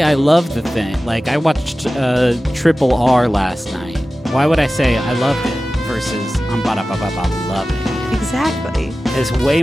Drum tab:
CC |----------------|----------------|x---------------|----------------|
HH |x-xx-xxxxxxx-xxx|xxxx-xxxx-xx-xxx|-xxx--xxxxxx-xxx|xxxx--xxx-xx--ox|
SD |----o-o-----o---|----o-------o---|----o-------o---|----o-o-----o---|
BD |------o---o-----|o--o--o---o---o-|o-----o---o-----|o--o--o---o---o-|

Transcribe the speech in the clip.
I love the thing? Like I watched uh Triple R last night. Why would I say I loved it versus I'm ba da ba ba ba loving it? Exactly. It's way